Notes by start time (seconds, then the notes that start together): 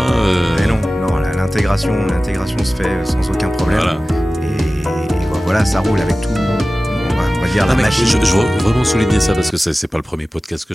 Already playing: F#3 A#3 C#4 F#4 G#4 A#4
0.08 F#1 C#4 F#4 C#5, kick, closed hi-hat
0.33 closed hi-hat
0.46 A#1
0.58 F#1, kick, snare, closed hi-hat
0.83 C#4 F#4 A#4, closed hi-hat
1.08 F#1, kick, closed hi-hat
1.33 closed hi-hat
1.58 G#1, kick, snare, closed hi-hat
1.83 A#1 C#4 F#4 A#4, closed hi-hat
2.07 B1 B2 F#3 B3 D#4 F#4 B4, kick, closed hi-hat
2.34 closed hi-hat
2.47 A#1
2.59 B1, kick, snare, closed hi-hat
2.83 D#4 F#4 B4, closed hi-hat
3.09 B1, kick, closed hi-hat
3.33 D#4 F#4 G#4, closed hi-hat
3.59 D#2, kick, snare, closed hi-hat
3.84 D#2, closed hi-hat
4.09 E2 E3 E4 F#4 G#4, kick, closed hi-hat
4.35 closed hi-hat
4.47 G#2
4.59 E2, kick, snare, closed hi-hat
4.84 E4 F#4 B4, closed hi-hat
5.09 F2 F3 C4 D#4 F4 A4, kick, snare, closed hi-hat
5.22 snare
5.34 D#5, snare, closed hi-hat
5.47 snare
5.60 G2 G5, kick, snare, closed hi-hat
5.72 A5, snare
5.84 G1 D#4 F4 A4, snare, closed hi-hat
5.98 snare
6.10 A#1 A#2 A#3 D4 F4 A#4, kick, closed hi-hat, crash
6.35 E5, closed hi-hat, floor tom
6.47 A1 D4 F4 A4
6.60 A#1 D5, kick, snare, closed hi-hat
6.85 closed hi-hat
6.97 D4 F4 A#4
7.10 A#1 A#4, kick, closed hi-hat
7.23 snare
7.35 closed hi-hat
7.60 D2 G4, kick, snare, closed hi-hat
7.85 C2 A4, closed hi-hat, floor tom
8.09 D#2 D#3 D#4 F#4 A#4, kick, closed hi-hat
8.35 D#4 F#4 G#4, closed hi-hat, floor tom
8.48 F#2
8.59 D#2 G#4, kick, snare, closed hi-hat
8.85 D#4 F#4 A#4, closed hi-hat
9.10 D#2 F#4, kick, closed hi-hat
9.23 snare
9.35 closed hi-hat